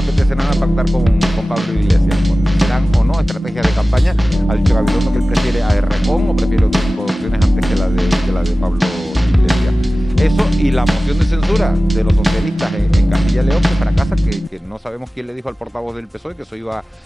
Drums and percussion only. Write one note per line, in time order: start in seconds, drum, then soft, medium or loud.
0.18 kick medium
0.18 closed hi-hat medium
0.40 snare soft
0.52 closed hi-hat medium
0.87 closed hi-hat medium
1.07 kick medium
1.21 snare loud
1.21 closed hi-hat medium
1.21 tambourine medium
1.56 snare soft
1.56 closed hi-hat medium
1.90 kick loud
1.90 closed hi-hat medium
2.11 snare soft
2.11 triangle medium
2.25 closed hi-hat medium
2.46 snare soft
2.59 snare loud
2.59 closed hi-hat medium
2.59 tambourine medium
2.94 kick medium
2.94 closed hi-hat medium
3.14 closed hi-hat soft
3.28 closed hi-hat medium
3.63 snare loud
3.63 open hi-hat medium
3.97 kick medium
3.97 closed hi-hat medium
3.97 tambourine medium
4.19 snare soft
4.32 closed hi-hat medium
4.66 kick loud
4.66 closed hi-hat medium
4.87 snare medium
4.87 triangle medium
5.01 closed hi-hat medium
5.21 triangle medium
5.35 snare loud
5.35 open hi-hat medium
5.35 tambourine medium
5.70 kick medium
5.70 closed hi-hat medium
5.91 snare soft
6.04 closed hi-hat medium
6.38 closed hi-hat medium
6.58 kick medium
6.73 snare loud
6.73 closed hi-hat medium
6.73 tambourine medium
7.08 snare soft
7.08 closed hi-hat medium
7.42 kick loud
7.42 closed hi-hat medium
7.62 snare soft
7.62 triangle medium
7.77 closed hi-hat medium
7.98 snare soft
8.11 snare loud
8.11 closed hi-hat medium
8.11 tambourine medium
8.46 closed hi-hat medium
8.80 snare medium
8.80 open hi-hat medium
9.15 snare soft
9.15 closed hi-hat medium
9.34 kick medium
9.49 snare loud
9.49 closed hi-hat medium
9.49 tambourine medium
9.84 closed hi-hat medium
10.18 kick loud
10.18 closed hi-hat medium
10.38 snare soft
10.38 triangle medium
10.52 closed hi-hat medium
10.72 triangle medium
10.86 snare loud
10.86 open hi-hat medium
10.86 tambourine medium
11.21 kick medium
11.21 closed hi-hat medium
11.43 snare soft
11.56 closed hi-hat medium
11.90 closed hi-hat medium
12.10 kick medium
12.25 snare loud
12.25 closed hi-hat medium
12.25 tambourine medium
12.59 snare soft
12.59 closed hi-hat medium
12.94 kick loud
12.94 closed hi-hat medium
13.13 snare soft
13.13 triangle medium
13.29 closed hi-hat medium
13.51 snare soft
13.63 snare loud
13.63 closed hi-hat medium
13.63 tambourine medium
13.97 kick medium
13.97 closed hi-hat medium
14.18 closed hi-hat soft
14.32 closed hi-hat medium